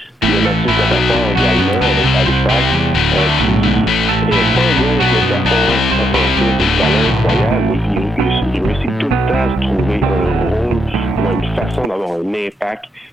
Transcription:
0.22 A1 A2 E3 A3
0.45 A2 E3 A4
0.68 A1 A2 E3 A3 E4
0.91 B1 B2 F#3 B3
1.14 B1 B2 F#3 D4
1.36 B1 B2 F#3 B3 F#4
1.59 F#2 B2 F#3 B3
1.81 C#2 B2 F#3 B3 D4
2.03 C2 C3 G3 C4
2.26 C2 C3 G3 C5
2.49 C2 C3 G3 C4 G4
2.71 E2 C3 G3 C4
2.94 D1 D2 A2 D3
3.18 D2 A2 D3 A3
3.40 B1 D2 A2
3.63 D2 A2 D3
3.86 A1 A2 E3 A3
4.09 A2 E3 A4
4.31 A#1 A2 E3 A3 E4
4.54 B1 B2 F#3 B3
4.77 B1 B2 F#3 D4
4.99 B1 B2 F#3 B3 F#4
5.22 F#2 B2 F#3 B3
5.45 B1 B2 F#3 B3 D4
5.68 C2 C3 G3 C4
5.91 C2 C3 G3 C5
6.14 C2 C3 G3 C4 G4
6.36 C2 C3 G3 C4
6.59 D1 D2 A2 D3
6.82 D2 A2 D3 A3
7.05 B1 D2 A2
7.28 D2 A2 D3
7.51 A1 A2 E3 A3
7.73 A1 A2 E3
7.96 A1 A2 E3
8.19 B1 B2 F#3 B3
8.41 B1 B2
8.64 F#1 B2 F#3
8.87 A2 B2 F#3
9.11 B1 B2 F#3 B3
9.33 C2 C3 G3 C4
9.56 C2 C3 G3
9.78 C2 C3 G3
10.01 C2 C3 G3 C4
10.24 D1 D2 A2 D3
10.47 D1 D2 A2
10.70 D1 D2 A2
10.94 B1 D2 A2 D3
11.16 A1 A2 E3 A3
11.39 A1 A2 E3
11.62 A1 A2 E3

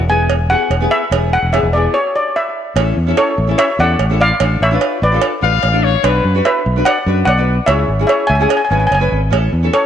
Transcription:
0.00 E1
0.08 B3 E4 G#4 G#5
0.30 cowbell
0.50 B3 E4 G#4 F#5
0.70 E1, cowbell
0.80 B3 E4 G#4
0.91 E5
1.11 E1 B3 E4 G#4, cowbell
1.33 F#5
1.42 E1
1.52 B3 E4 G#4 E5, cowbell
1.63 E1
1.73 B3 E4 G#4 D5
1.94 C#5
2.16 D5
2.36 E5
2.76 A1 C#4 E4 A4, cowbell
2.97 E2
3.07 C#4 E4 A4
3.17 A4 C#5, cowbell
3.38 A1
3.47 C#4 E4 A4
3.58 C#5 E5, cowbell
3.79 E2 C#4 E4 A4 D5 F#5
3.99 A1, cowbell
4.10 C#4 E4 A4
4.21 D5 F5
4.40 A1 D4 F4 A4, cowbell
4.61 A1 C#5 E5
4.71 D4 F4 B4
4.81 cowbell
5.02 A1 B4 D5
5.12 D4 F4 A4
5.22 cowbell
5.41 A1 D4 F4 B4 F5
5.63 A1, cowbell
5.72 D4 F4 A4
5.84 C#5
6.03 B1 D4 F#4 B4, cowbell
6.24 F#2
6.34 D4 F#4 B4
6.45 B4 E5, cowbell
6.66 B1
6.76 D4 F#4 B4
6.85 D5 F#5, cowbell
7.06 F#2 D4 F#4 B4
7.25 B1 D5 F#5, cowbell
7.37 D4 F#4 B4
7.66 C#2 C#4 E4 G#4 C#5 E5, cowbell
7.88 G#1
7.99 C#4 E4 G#4
8.07 C#5 E5, cowbell
8.27 C#2 E5 G#5
8.35 G#5
8.39 C#4 E4 G#4 G#5
8.49 G#5, cowbell
8.57 G#5
8.65 G#5
8.70 G#1 C#4 E4 B4 G#5
8.80 G#5
8.87 G#5
8.91 F#1 G#5, cowbell
9.00 C#4 E4 B4
9.12 G#1
9.30 A1 C#4 E4 A4, cowbell
9.53 E2
9.63 C#4 E4 A4
9.73 A4 C#5, cowbell

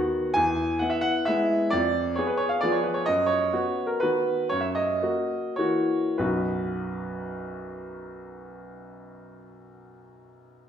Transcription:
Already playing: D#3 B3 F#4 F#5
0.34 E2 G#5
0.79 B3 E4 F#5
0.90 E5
1.01 F#5
1.25 G#3 B3 E4 E5
1.70 F2 D5
2.16 B3 G#4 C#5
2.27 B4
2.37 C#5
2.49 F5
2.61 F3 B3 G#4 D5
2.72 C#5
2.83 B4
2.94 C#5
3.06 F#2 D#5
3.26 C#5
3.53 B3 F#4
3.87 A#4
4.00 D#3 B3 F#4 B4
4.49 F#2 C#5
4.61 E5
4.75 D#5
5.02 A#3 F#4
5.56 E3 A#3 F#4 C#5
6.18 B1 F#2 F#3 B3 D#4 F#4 B4

